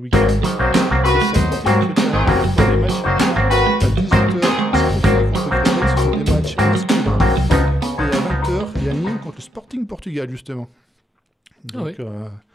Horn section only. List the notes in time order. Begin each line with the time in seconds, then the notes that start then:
0.59 F#3 D#4 C5
0.73 D#3 C4 G#4
1.04 F#4 B4
1.34 F#3 D#4 C5
2.12 D#3 C4 G#4
3.05 F#3 D#4 C5
3.19 D#3 C4 G#4
3.50 F#4 B4
4.11 F#3 D#4 C5
4.42 D#3 C4 G#4